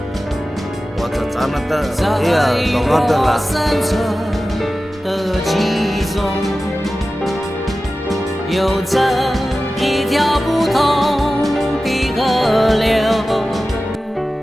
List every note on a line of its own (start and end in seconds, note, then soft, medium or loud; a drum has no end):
0.00 0.10 C#2 medium
0.00 5.30 G#3 medium
0.00 0.29 A#3 medium
0.00 0.19 B3 medium
0.00 0.19 D4 medium
0.00 0.29 D4 medium
0.00 0.30 D4 medium
0.00 0.16 F4 medium
0.00 0.20 G#4 medium
0.00 0.29 G#4 medium
0.00 0.20 B4 medium
0.00 0.29 B4 medium
0.00 0.30 B4 medium
0.14 0.28 D2 medium
0.14 0.98 D#4 medium
0.14 kick medium
0.14 snare medium
0.14 closed hi-hat medium
0.30 0.67 D#2 medium
0.30 0.94 D#3 medium
0.30 3.63 F#3 medium
0.30 1.96 F#3 medium
0.30 0.55 C#4 medium
0.30 1.97 C#4 medium
0.30 1.95 C#4 medium
0.30 0.55 F4 medium
0.30 1.97 F4 medium
0.30 1.96 F4 medium
0.30 0.56 F#4 medium
0.30 1.95 G#4 medium
0.30 0.56 G#4 medium
0.30 kick loud
0.30 closed hi-hat medium
0.56 snare loud
0.56 closed hi-hat medium
0.63 0.84 C#4 medium
0.63 0.85 F4 medium
0.63 0.85 F#4 medium
0.63 0.85 G#4 medium
0.72 1.08 A#1 medium
0.72 closed hi-hat medium
0.97 1.22 C#4 medium
0.97 1.23 F4 medium
0.97 1.23 F#4 medium
0.97 1.23 G#4 medium
0.97 kick medium
0.97 snare loud
0.97 closed hi-hat medium
1.15 1.50 C#2 medium
1.15 kick medium
1.15 closed hi-hat medium
1.39 1.50 C#4 medium
1.39 1.51 F4 medium
1.39 1.51 F#4 medium
1.39 1.51 A#4 medium
1.39 snare loud
1.39 closed hi-hat medium
1.56 1.78 F#1 medium
1.56 1.80 G#5 medium
1.56 kick medium
1.56 closed hi-hat medium
1.82 1.96 G1 medium
1.82 2.21 D#5 medium
1.82 kick medium
1.82 snare loud
1.82 closed hi-hat medium
1.97 2.34 G#1 medium
1.97 2.61 G#2 medium
1.97 3.63 F#3 medium
1.97 2.23 B3 medium
1.97 3.63 B3 medium
1.97 3.65 B3 medium
1.97 2.26 C#4 medium
1.97 2.23 D#4 medium
1.97 3.62 D#4 medium
1.97 5.31 D#4 medium
1.97 2.23 F#4 medium
1.97 3.63 G#4 medium
1.97 2.24 G#4 medium
1.97 kick loud
1.97 closed hi-hat medium
2.23 2.77 D#4 medium
2.23 snare loud
2.23 closed hi-hat medium
2.31 2.53 B3 medium
2.31 2.53 D#4 medium
2.31 2.53 F#4 medium
2.31 2.53 A#4 medium
2.40 2.62 B1 medium
2.40 closed hi-hat medium
2.65 2.80 C#2 medium
2.65 2.90 B3 medium
2.65 2.91 D#4 medium
2.65 2.91 F#4 medium
2.65 2.91 B4 medium
2.65 kick medium
2.65 snare loud
2.65 closed hi-hat medium
2.75 2.85 F4 medium
2.82 3.04 D#2 medium
2.82 3.10 D#4 medium
2.82 kick loud
2.82 closed hi-hat medium
3.07 3.22 A#1 medium
3.07 3.18 B3 medium
3.07 3.51 C#4 medium
3.07 3.18 D#4 medium
3.07 3.19 F#4 medium
3.07 3.19 B4 medium
3.07 snare loud
3.07 closed hi-hat medium
3.23 3.45 G#1 medium
3.23 3.54 B3 medium
3.23 3.55 D#4 medium
3.23 3.55 F#4 medium
3.23 3.55 G#4 medium
3.23 kick loud
3.23 closed hi-hat medium
3.49 3.64 A1 medium
3.49 4.92 D#4 medium
3.49 kick medium
3.49 snare loud
3.49 closed hi-hat medium
3.66 3.83 A#1 medium
3.66 3.84 A#2 medium
3.66 5.32 F3 medium
3.66 5.31 F3 medium
3.66 3.83 A#3 medium
3.66 5.32 A#3 medium
3.66 5.31 A#3 soft
3.66 3.83 D#4 medium
3.66 5.30 D#4 medium
3.66 3.84 F4 loud
3.66 3.72 G4 soft
3.66 3.84 G#4 medium
3.66 kick loud
3.66 snare loud
3.66 crash medium
3.71 5.33 G#4 medium
3.91 4.03 A#1 medium
3.91 4.02 A#3 medium
3.91 4.03 D#4 medium
3.91 4.03 F4 medium
3.91 4.03 A#4 medium
3.91 kick loud
3.91 snare loud
4.32 4.45 A#1 medium
4.32 4.44 A#3 medium
4.32 4.45 D#4 medium
4.32 4.45 F4 medium
4.32 4.45 G#4 medium
4.32 kick loud
4.32 snare loud
4.49 4.67 A#1 medium
4.49 4.66 A#3 medium
4.49 4.67 D#4 medium
4.49 4.67 F4 medium
4.49 4.68 G#4 medium
4.49 kick loud
4.49 snare medium
4.49 crash medium
4.91 snare medium
5.16 snare medium
5.25 snare medium
5.33 5.69 D#2 loud
5.33 5.96 D#3 medium
5.33 6.16 F#3 medium
5.33 5.58 A#3 medium
5.33 6.16 A#3 medium
5.33 5.58 D#4 medium
5.33 6.16 D#4 medium
5.33 5.59 D#4 medium
5.33 5.59 F#4 medium
5.33 6.14 F#4 medium
5.33 5.59 A#4 medium
5.33 6.16 A#4 medium
5.33 5.58 A#4 loud
5.33 kick loud
5.33 crash loud
5.58 6.14 D#4 medium
5.58 6.02 G#4 medium
5.58 snare loud
5.58 closed hi-hat medium
5.66 5.79 A#3 medium
5.66 5.79 D#4 medium
5.66 5.80 F#4 medium
5.66 5.80 A#4 medium
5.76 5.97 D2 medium
5.76 closed hi-hat medium
5.86 6.08 A#3 medium
5.86 6.09 D#4 medium
5.86 6.09 F#4 medium
5.86 6.09 G#4 medium
6.00 6.15 D#2 medium
6.00 6.18 A#4 loud
6.00 kick loud
6.00 snare loud
6.00 closed hi-hat medium
6.16 6.39 F2 loud
6.16 7.00 G3 medium
6.16 6.41 D4 medium
6.16 7.00 D4 medium
6.16 6.42 D#4 medium
6.16 7.00 D#4 medium
6.16 6.42 G4 medium
6.16 6.98 G4 medium
6.16 6.42 A4 medium
6.16 7.00 A4 medium
6.16 6.43 A4 medium
6.16 kick loud
6.16 closed hi-hat medium
6.20 6.44 D5 loud
6.42 6.57 D2 medium
6.42 6.60 A4 medium
6.42 snare loud
6.42 closed hi-hat medium
6.50 6.63 D4 medium
6.50 6.63 D#4 medium
6.50 6.63 G4 medium
6.50 6.64 C5 medium
6.59 6.85 D#2 loud
6.59 6.86 C5 loud
6.59 closed hi-hat medium
6.71 6.92 D4 medium
6.71 6.93 D#4 medium
6.71 6.93 G4 medium
6.71 6.93 C5 medium
6.84 6.99 C#2 medium
6.84 7.25 D4 medium
6.84 7.26 F4 medium
6.84 7.26 A#4 loud
6.84 snare loud
6.84 closed hi-hat medium
7.00 7.37 D2 medium
7.00 7.64 D3 medium
7.00 8.65 F3 medium
7.00 7.26 A#3 medium
7.00 8.65 A#3 medium
7.00 8.65 D4 medium
7.00 7.26 D4 medium
7.00 7.26 F4 medium
7.00 8.65 A#4 medium
7.00 7.27 A#4 medium
7.00 kick loud
7.00 closed hi-hat medium
7.26 7.84 D4 medium
7.26 7.85 F4 medium
7.26 7.66 A#4 loud
7.26 snare loud
7.26 closed hi-hat medium
7.33 7.46 A#3 medium
7.33 7.47 D4 medium
7.33 7.47 F4 medium
7.33 7.47 A#4 medium
7.43 7.64 F2 medium
7.43 closed hi-hat medium
7.54 7.76 A#3 medium
7.54 7.76 D4 medium
7.54 7.76 F4 medium
7.54 7.77 G#4 medium
7.67 7.82 D#2 medium
7.67 7.85 G#4 loud
7.67 kick loud
7.67 snare loud
7.67 closed hi-hat medium
7.83 8.06 D2 medium
7.83 8.09 A#3 medium
7.83 8.09 D4 medium
7.83 8.65 D4 medium
7.83 8.09 F4 medium
7.83 8.65 F4 medium
7.83 8.10 A#4 medium
7.83 8.52 A#4 loud
7.83 kick loud
7.83 closed hi-hat medium
8.10 8.24 F#2 loud
8.10 snare loud
8.10 closed hi-hat medium
8.17 8.30 A#3 medium
8.17 8.30 D4 medium
8.17 8.31 F4 medium
8.17 8.31 G#4 medium
8.26 8.47 F2 medium
8.26 closed hi-hat medium
8.37 8.59 A#3 medium
8.37 8.59 D4 medium
8.37 8.60 F4 medium
8.37 8.60 G#4 medium
8.51 8.66 E2 medium
8.51 snare loud
8.51 closed hi-hat medium
8.67 9.03 F2 loud
8.67 10.32 F3 medium
8.67 10.32 G#3 medium
8.67 8.93 B3 medium
8.67 10.32 B3 medium
8.67 8.93 F4 medium
8.67 10.32 G#4 medium
8.67 8.93 G#4 medium
8.67 8.80 A#4 loud
8.67 8.94 B4 medium
8.67 kick loud
8.67 closed hi-hat loud
8.93 9.73 B3 medium
8.93 9.51 F4 medium
8.93 9.32 G#4 medium
8.93 snare loud
8.93 closed hi-hat medium
9.01 9.14 B3 medium
9.01 9.14 F4 medium
9.01 9.14 G#4 medium
9.01 9.15 B4 medium
9.09 9.31 D2 loud
9.09 closed hi-hat medium
9.21 9.43 B3 medium
9.21 9.43 F4 medium
9.21 9.43 G#4 medium
9.21 9.44 B4 medium
9.34 9.49 D#2 medium
9.34 9.52 A#4 loud
9.34 kick loud
9.34 snare loud
9.34 closed hi-hat medium
9.51 9.73 F2 loud
9.51 9.76 B3 medium
9.51 9.77 F4 medium
9.51 10.18 F4 medium
9.51 9.76 G#4 medium
9.51 9.77 G#4 medium
9.51 9.77 B4 medium
9.51 9.77 D5 loud
9.51 kick loud
9.51 closed hi-hat medium
9.77 9.91 D#2 medium
9.77 9.94 G#4 medium
9.77 snare loud
9.77 closed hi-hat medium
9.84 9.97 B3 medium
9.84 9.98 F4 medium
9.84 9.98 G#4 medium
9.84 9.98 B4 medium
9.93 10.29 F2 medium
9.93 10.17 B4 medium
9.93 closed hi-hat medium
10.05 10.27 B3 medium
10.05 10.27 F4 medium
10.05 10.27 G#4 medium
10.05 10.27 A#4 medium
10.18 10.59 D#4 medium
10.18 10.60 F4 medium
10.18 10.61 A#4 medium
10.18 snare loud
10.18 closed hi-hat medium
10.34 10.71 A#1 medium
10.34 10.98 A#2 medium
10.34 11.17 F3 medium
10.34 10.60 A#3 medium
10.34 11.17 A#3 medium
10.34 10.60 D#4 medium
10.34 11.17 D#4 medium
10.34 10.60 F4 medium
10.34 11.17 A#4 medium
10.34 10.61 A#4 medium
10.34 kick loud
10.34 closed hi-hat medium
10.60 11.15 D#4 medium
10.60 11.15 F4 medium
10.60 11.02 G#4 loud
10.60 snare loud
10.60 closed hi-hat medium
10.68 10.81 A#3 medium
10.68 10.81 D#4 medium
10.68 10.81 F4 medium
10.68 10.82 G#4 medium
10.76 11.02 D#2 loud
10.76 closed hi-hat medium
10.89 11.10 A#3 medium
10.89 11.10 D#4 medium
10.89 11.11 F4 medium
10.89 11.11 G#4 medium
11.01 11.16 B1 loud
11.01 11.19 A#4 medium
11.01 snare loud
11.01 closed hi-hat medium
11.18 11.40 A#1 loud
11.18 11.82 A#2 medium
11.18 12.01 F3 medium
11.18 11.44 A#3 medium
11.18 12.01 A#3 medium
11.18 11.44 D4 medium
11.18 12.01 D4 medium
11.18 11.44 F4 medium
11.18 11.99 F4 medium
11.18 12.01 A#4 medium
11.18 11.44 A#4 medium
11.18 11.99 A#4 medium
11.18 11.86 D5 loud
11.18 kick loud
11.18 closed hi-hat medium
11.43 11.59 D#2 medium
11.43 snare loud
11.43 closed hi-hat medium
11.51 11.64 A#3 medium
11.51 11.65 D4 medium
11.51 11.65 F4 medium
11.51 11.65 A#4 medium
11.60 11.82 D2 medium
11.60 closed hi-hat medium
11.72 11.93 A#3 medium
11.72 11.94 D4 medium
11.72 11.94 F4 medium
11.72 11.95 G#4 loud
11.85 12.00 D2 medium
11.85 snare loud
11.85 closed hi-hat medium
12.02 12.38 D#2 loud
12.02 12.65 D#3 medium
12.02 12.85 F#3 medium
12.02 12.27 A#3 medium
12.02 12.85 A#3 medium
12.02 12.27 D#4 medium
12.02 12.85 D#4 medium
12.02 12.27 D#4 medium
12.02 12.28 F#4 medium
12.02 12.83 F#4 medium
12.02 12.09 G#4 medium
12.02 12.28 A#4 medium
12.02 12.26 A#4 loud
12.02 kick loud
12.02 closed hi-hat medium
12.08 12.87 A#4 medium
12.27 12.82 D#4 medium
12.27 12.69 G#4 medium
12.27 snare loud
12.27 closed hi-hat medium
12.35 12.48 A#3 medium
12.35 12.48 D#4 medium
12.35 12.49 F#4 medium
12.35 12.49 A#4 medium
12.44 12.66 A#1 medium
12.44 closed hi-hat medium
12.56 12.77 A#3 medium
12.56 12.78 D#4 medium
12.56 12.78 F#4 medium
12.56 12.78 G#4 medium
12.68 12.83 D2 medium
12.68 12.86 A#4 loud
12.68 kick loud
12.68 snare loud
12.68 closed hi-hat medium
12.85 13.21 C#2 loud
12.85 13.49 C#3 medium
12.85 13.68 F3 medium
12.85 13.10 B3 medium
12.85 13.69 B3 medium
12.85 13.11 C#4 medium
12.85 13.68 C#4 medium
12.85 13.11 F4 medium
12.85 13.66 F4 medium
12.85 13.10 G#4 medium
12.85 13.11 G#4 medium
12.85 13.68 G#4 medium
12.85 13.11 C#5 loud
12.85 kick loud
12.85 closed hi-hat medium
13.11 13.28 G#4 medium
13.11 snare loud
13.11 closed hi-hat medium
13.19 13.32 B3 medium
13.19 13.32 C#4 medium
13.19 13.32 F4 medium
13.19 13.33 A#4 medium
13.27 13.49 B1 medium
13.27 13.53 B4 medium
13.27 closed hi-hat medium
13.40 13.61 B3 medium
13.40 13.61 C#4 medium
13.40 13.61 F4 medium
13.40 13.62 G#4 medium
13.53 13.67 F1 medium
13.53 13.94 C#4 medium
13.53 13.94 F#4 medium
13.53 13.94 A#4 loud
13.53 snare loud
13.53 closed hi-hat medium
13.68 13.95 F#1 loud
13.68 13.95 F#3 medium
13.68 13.94 A#3 medium
13.68 13.95 A#3 medium
13.68 13.94 C#4 medium
13.68 13.95 C#4 medium
13.68 13.95 F#4 medium
13.68 13.95 A#4 medium
13.68 kick loud
13.68 closed hi-hat medium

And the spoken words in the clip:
我这长得的，呀，懂了的啦。山川的其中，有着一条不同的河流，